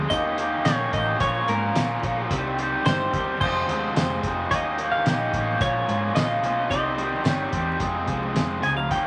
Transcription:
Already playing: G#4
0.10 D#2 D#3 A#3 C#4 G4 D#5, kick, closed hi-hat
0.38 D#3 A#3 C#4 G4, closed hi-hat
0.65 A#1 D#3 A#3 C#4 G4 C#5, snare, closed hi-hat, tambourine
0.93 A1 D#3 A#3 C#4 G4 D#5, kick, closed hi-hat
1.20 A#1 A#2 F3 A#3 C#4 F4 C#5, kick, closed hi-hat
1.48 G#2 A#2 F3 A#3 C#4 F4 A#4, closed hi-hat
1.75 A#1 A#2 F3 A#3 C#4 F4, snare, closed hi-hat, tambourine
2.03 A#1 A#2 F3 A#3 C#4 F4, kick, closed hi-hat
2.30 C2 C3 D#3 G3 C4 G4, kick, closed hi-hat
2.58 C3 D#3 G3 C4 G4, closed hi-hat
2.85 G1 C3 D#3 G3 C4 G4 C5, snare, closed hi-hat, tambourine
3.12 D#2 C3 D#3 G3 C4 G4, kick, closed hi-hat
3.40 F1 F2 C3 F3 G#3 C4 G#4 C5, kick, crash
3.68 D#2 F2 C3 F3 G#3 C4 G#4, closed hi-hat
3.95 F1 F2 C3 F3 G#3 C4 G#4, snare, closed hi-hat, tambourine
4.22 F1 F2 C3 F3 G#3 C4 G#4, kick, closed hi-hat
4.49 D#2 D#3 A#3 C#4 G4 D#5, kick, closed hi-hat
4.78 D#3 A#3 C#4 G4, closed hi-hat
4.92 F5
5.06 A#1 D#3 A#3 C#4 G4 D#5, snare, closed hi-hat, tambourine
5.33 A1 D#3 A#3 C#4 G4, kick, closed hi-hat
5.60 A#1 A#2 F3 A#3 C#4 F4 C#5, kick, closed hi-hat
5.87 G#2 A#2 F3 A#3 C#4 F4, closed hi-hat
6.15 A#1 A#2 F3 A#3 C#4 F4 D#5, snare, closed hi-hat, tambourine
6.43 B1 A#2 F3 A#3 C#4 F4, closed hi-hat
6.71 C2 C3 D#3 G3 C4 G4 D#5, kick, closed hi-hat
6.98 C3 D#3 G3 C4 G4, closed hi-hat
7.25 G1 C3 D#3 G3 C4 G4 C#5, snare, closed hi-hat, tambourine
7.53 E2 C3 D#3 G3 C4 G4, kick, closed hi-hat
7.80 F1 F2 C3 F3 G#3 C4 G#4, kick, closed hi-hat
8.07 C2 F3 G#3 C4 G#4, kick, closed hi-hat
8.34 F1 F2 C3 F3 G#3 C4 G#4, snare, closed hi-hat, tambourine
8.61 C#2 F3 G#3 C4 G#4 G#5, closed hi-hat
8.76 F5, muted overdriven electric guitar stroke
8.89 D#2 D#3 A#3 C#4 G4 G5, kick, closed hi-hat
9.03 G4

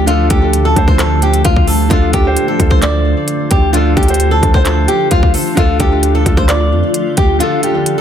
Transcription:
Already playing: D2 D3 F3 A3 D4 F4 A4
0.06 D3 D4 F4 G4 A4, closed hi-hat
0.30 D2 G4, kick, closed hi-hat
0.40 D3 D4 F4 A4
0.53 closed hi-hat
0.65 A4
0.74 D2 D3 D4 F4 C5, kick, closed hi-hat
0.86 D3 D4 F4 A4 C5, kick
0.99 A4, clap, closed hi-hat
1.22 G4, closed hi-hat
1.34 closed hi-hat
1.45 D2 F4, kick, closed hi-hat
1.56 kick
1.67 A4, open hi-hat
1.89 D2 D3 D4 F4 A4, kick, closed hi-hat
2.13 D2 G4, kick, closed hi-hat
2.23 D3 D4 F4 C5
2.37 closed hi-hat
2.48 A4
2.57 D2 D3 D4 F4 A4, kick, closed hi-hat
2.70 C5, kick
2.82 D5, clap, closed hi-hat
3.28 closed hi-hat
3.51 D2 G4, kick, closed hi-hat
3.73 D3 D4 F4 A4, closed hi-hat
3.97 D2 G4, kick, closed hi-hat
4.03 D3, closed hi-hat
4.08 D4 F4 C5, closed hi-hat
4.14 closed hi-hat
4.20 closed hi-hat
4.31 A4
4.41 D2 D3 D4 F4 A4, kick, closed hi-hat
4.52 D3 D4 F4 C5, kick
4.65 A4, clap, closed hi-hat
4.88 G4, closed hi-hat
5.11 D2 F4, kick, closed hi-hat
5.23 kick
5.34 A4, open hi-hat
5.55 D2 D3 A3 D4 F4 A4, kick, closed hi-hat
5.80 D2 G4, kick, closed hi-hat
5.90 D3 D4 F4 A4
6.03 closed hi-hat
6.15 A4
6.24 D2 D3 D4 F4 A4, kick, closed hi-hat
6.37 D2 C5, kick
6.49 D5, clap, closed hi-hat
6.72 F2
6.94 closed hi-hat
7.17 D2 G4, kick, closed hi-hat
7.39 D3 D4 F4 A4, closed hi-hat
7.63 G4, closed hi-hat
7.73 D3 D4 F4 A4
7.86 closed hi-hat

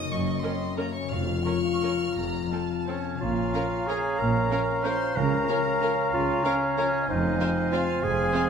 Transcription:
Already playing: F#2 A#3 C#4 D#4 A#4 C#5 D#5 A#5 D#6
0.04 C#3
0.11 F#1 F#2 C#4 C#6
0.20 C#3
0.28 C#4
0.36 E4
0.44 C4 C#4 A#4 C6
0.53 C#5
0.61 E5
0.69 A#5
0.78 A#3 C#4 A#4 C#5 E5 A#5
0.87 A#4
0.95 C#4 E4 C#6
1.04 C#3
1.11 F1 F2 F4 F5 F6
1.20 F3
1.29 C#4
1.37 F4
1.45 C#4 A#4 C#6
1.55 C#5
1.65 F5
1.74 A#5
1.83 C#4 A#4 F5
1.92 A#4
2.00 F4
2.09 F3
2.17 F1 F2 A#5
2.25 C3
2.34 C4
2.43 F4
2.52 C4 A4 A5
2.61 C5
2.70 F5
2.79 A5
2.87 C4 C#4 A4 C#5 F5
2.97 A4
3.05 F4
3.14 C3
3.21 A#1 A#2 C#4 F4 F5 A#5
3.38 C#4
3.54 F3 C#4 F4 A#4 F5 A#5
3.72 C#5
3.87 F3 C#4 G#4 A#4 F5 G#5 A#5
4.19 A#1 A#2 A#4 A#5
4.51 F3 C#4 F4 A#4 F5 A#5
4.69 C#5
4.84 F3 C#4 A#4 C5 F5 A#5 C6
5.02 F4
5.16 C#2 C#3 C#4 A#4 F5 A#5
5.33 C#4
5.48 F3 C#4 F4 A#4 F5 A#5
5.66 C#5
5.82 F3 C#4 A#4 F5 A#5
5.99 F4
6.13 C#2 C#3 F4 F5
6.44 F3 C#4 F4 A#4 C#5 F5 A#5
6.62 C#5
6.77 F3 C#4 A#4 C#5 F5 A#5
6.94 F4
7.08 F1 F2 C4 D#4 D#5 F5 G#5
7.25 C4
7.41 G#3 C4 F4 C5 F5 G#5
7.57 C5
7.72 G#3 C4 F4 G#4 C5 F5 G#5
7.89 F4
8.03 F1 F2 G#4 G#5
8.19 C4
8.34 G#3 C4 F4 C5 F5 G#5

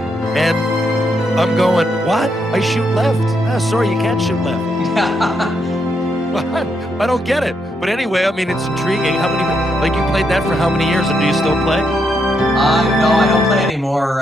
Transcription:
Already playing: F2 C3 A3 C4 F4 G4 A4 F5
0.00 F4
0.05 A2
0.09 C4
0.14 E4
0.19 A2 A3 C4 A4 C5
0.23 A2 E5 C6
0.47 E3
0.70 E4 D5
0.95 F4
1.19 E4 B4 C5 B5
1.44 E3
1.68 C4 E5
1.92 E4
2.17 A2 A3 C4 A4 D5 A5
2.41 E3
2.67 E4 C5
2.93 F4
3.19 A3 C4 E4 E5
3.46 E3
3.72 C4 D5
3.99 E4
4.08 F2
4.13 A3
4.17 F3
4.22 F2 A4
4.26 F2 A3 C4 E4 C5 E5
4.52 C3
4.79 F3
5.05 G4
5.32 A3 C4 F4 F5
5.59 C3
5.86 C4
6.12 F4
6.39 F2
6.65 C3
6.91 F4
7.18 G4
7.44 F4
7.71 C3
7.97 C4
8.23 F4
8.48 C2 C3 E3 G3 G4 C5 G5 E6
8.73 E4
8.98 G3 E4 G4 G5
9.22 C4
9.46 C2 G3 E4 G4 G5
9.72 D4
9.93 D3 G3 E4 G4 G5 D6
10.22 C4
10.44 C2 G2 E3 G3 G4 C5 G5 E6
10.70 E4
10.93 G3 G4 G5
11.19 C4
11.41 C2 G3 E4 G4 G5
11.67 D4
11.89 G3 E4 G4 G5 G6
12.15 C4
12.38 C2 C3 G3 A3 G4 G5 A6
12.63 E4
12.86 G3 G4 G5
13.11 C4
13.34 C2 G3 E4 G4 G5
13.59 D4

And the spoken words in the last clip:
and I'm going, what? I shoot left. Ah, sorry, you can't shoot left. Yeah. What? I don't get it. But anyway, I mean, it's intriguing. How many? Like you played that for how many years, and do you still play? Uh, no, I don't play anymore.